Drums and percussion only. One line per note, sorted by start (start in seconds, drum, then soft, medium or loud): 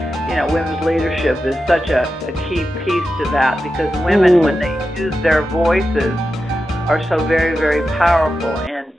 0.13 cross-stick medium
0.13 closed hi-hat soft
0.30 kick medium
0.30 closed hi-hat soft
0.49 kick medium
0.49 cross-stick medium
0.49 closed hi-hat medium
0.82 cross-stick medium
0.82 closed hi-hat soft
0.99 kick medium
0.99 closed hi-hat soft
1.18 kick medium
1.18 cross-stick medium
1.18 closed hi-hat medium
1.52 closed hi-hat soft
1.68 kick medium
1.68 cross-stick medium
1.68 closed hi-hat soft
1.87 kick medium
1.87 closed hi-hat medium
2.05 cross-stick medium
2.05 closed hi-hat soft
2.20 closed hi-hat soft
2.37 kick medium
2.37 cross-stick medium
2.37 closed hi-hat soft
2.56 kick medium
2.56 closed hi-hat medium
2.89 cross-stick medium
2.89 closed hi-hat medium
3.05 kick medium
3.05 closed hi-hat soft
3.25 kick medium
3.25 cross-stick medium
3.25 closed hi-hat medium
3.58 cross-stick medium
3.58 closed hi-hat soft
3.74 kick medium
3.74 closed hi-hat soft
3.94 kick medium
3.94 cross-stick medium
3.94 closed hi-hat medium
4.12 closed hi-hat soft
4.27 closed hi-hat soft
4.43 kick medium
4.43 cross-stick medium
4.63 kick medium
4.63 closed hi-hat medium
4.81 cross-stick medium
4.96 closed hi-hat medium
5.12 kick medium
5.12 cross-stick medium
5.12 closed hi-hat soft
5.31 kick medium
5.31 closed hi-hat medium
5.49 closed hi-hat soft
5.65 cross-stick medium
5.65 closed hi-hat soft
5.81 kick medium
5.81 closed hi-hat soft
6.00 kick medium
6.00 cross-stick medium
6.00 closed hi-hat medium
6.34 cross-stick medium
6.34 closed hi-hat soft
6.50 kick medium
6.50 closed hi-hat soft
6.69 kick medium
6.69 cross-stick medium
6.69 closed hi-hat medium
7.03 closed hi-hat soft
7.19 kick medium
7.19 cross-stick medium
7.19 closed hi-hat soft
7.38 kick medium
7.38 closed hi-hat medium
7.56 cross-stick medium
7.56 closed hi-hat soft
7.72 closed hi-hat medium
7.88 kick medium
7.88 cross-stick medium
7.88 closed hi-hat soft
8.07 kick medium
8.07 closed hi-hat medium
8.40 cross-stick medium
8.40 closed hi-hat soft
8.57 kick medium
8.57 closed hi-hat soft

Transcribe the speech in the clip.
you know, women's leadership is such a, a key piece to that because women, mm. when they use their voices are so very, very powerful. And